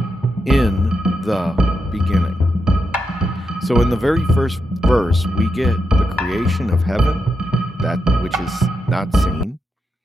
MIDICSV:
0, 0, Header, 1, 3, 480
1, 0, Start_track
1, 0, Tempo, 539568
1, 454, Time_signature, 4, 2, 24, 8
1, 8392, End_track
2, 0, Start_track
2, 0, Title_t, "Taiko and cinematic ensemble drums"
2, 207, Note_on_c, 9, 47, 82
2, 296, Note_off_c, 9, 47, 0
2, 332, Note_on_c, 9, 48, 50
2, 421, Note_off_c, 9, 48, 0
2, 444, Note_on_c, 9, 45, 62
2, 446, Note_on_c, 9, 41, 83
2, 454, Note_on_c, 9, 48, 72
2, 533, Note_off_c, 9, 45, 0
2, 535, Note_off_c, 9, 41, 0
2, 543, Note_off_c, 9, 48, 0
2, 568, Note_on_c, 9, 45, 65
2, 657, Note_off_c, 9, 45, 0
2, 690, Note_on_c, 9, 45, 81
2, 779, Note_off_c, 9, 45, 0
2, 816, Note_on_c, 9, 48, 52
2, 905, Note_off_c, 9, 48, 0
2, 938, Note_on_c, 9, 48, 75
2, 1027, Note_off_c, 9, 48, 0
2, 1179, Note_on_c, 9, 48, 45
2, 1268, Note_off_c, 9, 48, 0
2, 1296, Note_on_c, 9, 48, 48
2, 1385, Note_off_c, 9, 48, 0
2, 1407, Note_on_c, 9, 41, 90
2, 1414, Note_on_c, 9, 45, 93
2, 1421, Note_on_c, 9, 48, 59
2, 1496, Note_off_c, 9, 41, 0
2, 1503, Note_off_c, 9, 45, 0
2, 1510, Note_off_c, 9, 48, 0
2, 1650, Note_on_c, 9, 45, 58
2, 1739, Note_off_c, 9, 45, 0
2, 1774, Note_on_c, 9, 45, 68
2, 1779, Note_on_c, 9, 48, 49
2, 1862, Note_off_c, 9, 45, 0
2, 1868, Note_off_c, 9, 48, 0
2, 1893, Note_on_c, 9, 45, 87
2, 1903, Note_on_c, 9, 48, 62
2, 1981, Note_off_c, 9, 45, 0
2, 1992, Note_off_c, 9, 48, 0
2, 2137, Note_on_c, 9, 45, 94
2, 2226, Note_off_c, 9, 45, 0
2, 2268, Note_on_c, 9, 48, 45
2, 2357, Note_off_c, 9, 48, 0
2, 2374, Note_on_c, 9, 47, 80
2, 2376, Note_on_c, 9, 45, 87
2, 2381, Note_on_c, 9, 41, 73
2, 2386, Note_on_c, 9, 48, 58
2, 2463, Note_off_c, 9, 47, 0
2, 2465, Note_off_c, 9, 45, 0
2, 2470, Note_off_c, 9, 41, 0
2, 2475, Note_off_c, 9, 48, 0
2, 2617, Note_on_c, 9, 37, 69
2, 2620, Note_off_c, 9, 37, 0
2, 2620, Note_on_c, 9, 37, 75
2, 2709, Note_off_c, 9, 37, 0
2, 2749, Note_on_c, 9, 48, 45
2, 2838, Note_off_c, 9, 48, 0
2, 2858, Note_on_c, 9, 47, 80
2, 2861, Note_on_c, 9, 45, 80
2, 2863, Note_on_c, 9, 48, 60
2, 2947, Note_off_c, 9, 47, 0
2, 2950, Note_off_c, 9, 45, 0
2, 2952, Note_off_c, 9, 48, 0
2, 3112, Note_on_c, 9, 48, 44
2, 3201, Note_off_c, 9, 48, 0
2, 3227, Note_on_c, 9, 48, 50
2, 3316, Note_off_c, 9, 48, 0
2, 3339, Note_on_c, 9, 45, 94
2, 3342, Note_on_c, 9, 47, 82
2, 3344, Note_on_c, 9, 41, 79
2, 3349, Note_on_c, 9, 48, 56
2, 3428, Note_off_c, 9, 45, 0
2, 3431, Note_off_c, 9, 47, 0
2, 3433, Note_off_c, 9, 41, 0
2, 3438, Note_off_c, 9, 48, 0
2, 3696, Note_on_c, 9, 45, 59
2, 3701, Note_on_c, 9, 47, 57
2, 3710, Note_on_c, 9, 48, 51
2, 3785, Note_off_c, 9, 45, 0
2, 3790, Note_off_c, 9, 47, 0
2, 3799, Note_off_c, 9, 48, 0
2, 3815, Note_on_c, 9, 47, 91
2, 3820, Note_on_c, 9, 45, 91
2, 3826, Note_on_c, 9, 48, 62
2, 3904, Note_off_c, 9, 47, 0
2, 3909, Note_off_c, 9, 45, 0
2, 3915, Note_off_c, 9, 48, 0
2, 4192, Note_on_c, 9, 48, 44
2, 4280, Note_off_c, 9, 48, 0
2, 4301, Note_on_c, 9, 45, 92
2, 4304, Note_on_c, 9, 41, 82
2, 4306, Note_on_c, 9, 48, 58
2, 4390, Note_off_c, 9, 45, 0
2, 4393, Note_off_c, 9, 41, 0
2, 4395, Note_off_c, 9, 48, 0
2, 4542, Note_on_c, 9, 45, 93
2, 4631, Note_off_c, 9, 45, 0
2, 4669, Note_on_c, 9, 48, 49
2, 4758, Note_off_c, 9, 48, 0
2, 4780, Note_on_c, 9, 45, 75
2, 4789, Note_on_c, 9, 48, 56
2, 4869, Note_off_c, 9, 45, 0
2, 4878, Note_off_c, 9, 48, 0
2, 5020, Note_on_c, 9, 45, 91
2, 5025, Note_on_c, 9, 48, 46
2, 5109, Note_off_c, 9, 45, 0
2, 5114, Note_off_c, 9, 48, 0
2, 5145, Note_on_c, 9, 48, 45
2, 5234, Note_off_c, 9, 48, 0
2, 5262, Note_on_c, 9, 41, 89
2, 5263, Note_on_c, 9, 45, 93
2, 5270, Note_on_c, 9, 48, 54
2, 5351, Note_off_c, 9, 41, 0
2, 5352, Note_off_c, 9, 45, 0
2, 5359, Note_off_c, 9, 48, 0
2, 5502, Note_on_c, 9, 37, 70
2, 5591, Note_off_c, 9, 37, 0
2, 5625, Note_on_c, 9, 48, 42
2, 5714, Note_off_c, 9, 48, 0
2, 5739, Note_on_c, 9, 45, 92
2, 5744, Note_on_c, 9, 48, 55
2, 5828, Note_off_c, 9, 45, 0
2, 5833, Note_off_c, 9, 48, 0
2, 5979, Note_on_c, 9, 45, 93
2, 6068, Note_off_c, 9, 45, 0
2, 6108, Note_on_c, 9, 48, 44
2, 6197, Note_off_c, 9, 48, 0
2, 6215, Note_on_c, 9, 41, 84
2, 6222, Note_on_c, 9, 47, 85
2, 6228, Note_on_c, 9, 48, 52
2, 6304, Note_off_c, 9, 41, 0
2, 6311, Note_off_c, 9, 47, 0
2, 6317, Note_off_c, 9, 48, 0
2, 6463, Note_on_c, 9, 47, 86
2, 6552, Note_off_c, 9, 47, 0
2, 6588, Note_on_c, 9, 48, 44
2, 6677, Note_off_c, 9, 48, 0
2, 6697, Note_on_c, 9, 47, 90
2, 6701, Note_on_c, 9, 48, 62
2, 6786, Note_off_c, 9, 47, 0
2, 6790, Note_off_c, 9, 48, 0
2, 6936, Note_on_c, 9, 47, 88
2, 6944, Note_on_c, 9, 48, 42
2, 7025, Note_off_c, 9, 47, 0
2, 7033, Note_off_c, 9, 48, 0
2, 7061, Note_on_c, 9, 48, 50
2, 7150, Note_off_c, 9, 48, 0
2, 7178, Note_on_c, 9, 48, 53
2, 7180, Note_on_c, 9, 41, 89
2, 7180, Note_on_c, 9, 47, 97
2, 7267, Note_off_c, 9, 48, 0
2, 7269, Note_off_c, 9, 41, 0
2, 7269, Note_off_c, 9, 47, 0
2, 7428, Note_on_c, 9, 37, 72
2, 7517, Note_off_c, 9, 37, 0
2, 7539, Note_on_c, 9, 48, 48
2, 7628, Note_off_c, 9, 48, 0
2, 7662, Note_on_c, 9, 48, 59
2, 7666, Note_on_c, 9, 47, 95
2, 7751, Note_off_c, 9, 48, 0
2, 7755, Note_off_c, 9, 47, 0
2, 7900, Note_on_c, 9, 47, 92
2, 7989, Note_off_c, 9, 47, 0
2, 8018, Note_on_c, 9, 48, 46
2, 8107, Note_off_c, 9, 48, 0
2, 8128, Note_on_c, 9, 41, 84
2, 8130, Note_on_c, 9, 45, 68
2, 8138, Note_on_c, 9, 48, 57
2, 8217, Note_off_c, 9, 41, 0
2, 8218, Note_off_c, 9, 45, 0
2, 8227, Note_off_c, 9, 48, 0
2, 8252, Note_on_c, 9, 45, 74
2, 8341, Note_off_c, 9, 45, 0
2, 8392, End_track
3, 0, Start_track
3, 0, Title_t, "Drums"
3, 446, Note_on_c, 9, 76, 50
3, 535, Note_off_c, 9, 76, 0
3, 810, Note_on_c, 9, 76, 35
3, 899, Note_off_c, 9, 76, 0
3, 934, Note_on_c, 9, 76, 40
3, 1023, Note_off_c, 9, 76, 0
3, 1179, Note_on_c, 9, 76, 37
3, 1268, Note_off_c, 9, 76, 0
3, 1424, Note_on_c, 9, 76, 52
3, 1512, Note_off_c, 9, 76, 0
3, 1781, Note_on_c, 9, 76, 38
3, 1870, Note_off_c, 9, 76, 0
3, 1902, Note_on_c, 9, 76, 39
3, 1991, Note_off_c, 9, 76, 0
3, 2376, Note_on_c, 9, 76, 48
3, 2465, Note_off_c, 9, 76, 0
3, 2738, Note_on_c, 9, 76, 35
3, 2827, Note_off_c, 9, 76, 0
3, 2855, Note_on_c, 9, 76, 41
3, 2944, Note_off_c, 9, 76, 0
3, 3099, Note_on_c, 9, 76, 43
3, 3188, Note_off_c, 9, 76, 0
3, 3341, Note_on_c, 9, 76, 49
3, 3430, Note_off_c, 9, 76, 0
3, 3705, Note_on_c, 9, 76, 41
3, 3794, Note_off_c, 9, 76, 0
3, 3818, Note_on_c, 9, 76, 38
3, 3907, Note_off_c, 9, 76, 0
3, 4299, Note_on_c, 9, 76, 45
3, 4388, Note_off_c, 9, 76, 0
3, 4665, Note_on_c, 9, 76, 34
3, 4754, Note_off_c, 9, 76, 0
3, 4782, Note_on_c, 9, 76, 41
3, 4871, Note_off_c, 9, 76, 0
3, 5021, Note_on_c, 9, 76, 38
3, 5110, Note_off_c, 9, 76, 0
3, 5256, Note_on_c, 9, 76, 54
3, 5345, Note_off_c, 9, 76, 0
3, 5620, Note_on_c, 9, 76, 40
3, 5709, Note_off_c, 9, 76, 0
3, 5740, Note_on_c, 9, 76, 35
3, 5829, Note_off_c, 9, 76, 0
3, 6218, Note_on_c, 9, 76, 56
3, 6307, Note_off_c, 9, 76, 0
3, 6580, Note_on_c, 9, 76, 40
3, 6669, Note_off_c, 9, 76, 0
3, 6704, Note_on_c, 9, 76, 50
3, 6793, Note_off_c, 9, 76, 0
3, 6937, Note_on_c, 9, 76, 44
3, 7026, Note_off_c, 9, 76, 0
3, 7178, Note_on_c, 9, 76, 56
3, 7267, Note_off_c, 9, 76, 0
3, 7539, Note_on_c, 9, 76, 45
3, 7628, Note_off_c, 9, 76, 0
3, 7657, Note_on_c, 9, 76, 41
3, 7746, Note_off_c, 9, 76, 0
3, 8135, Note_on_c, 9, 76, 57
3, 8224, Note_off_c, 9, 76, 0
3, 8392, End_track
0, 0, End_of_file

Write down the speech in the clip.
in the beginning. So, in the very first verse, we get the creation of heaven, that which is not seen,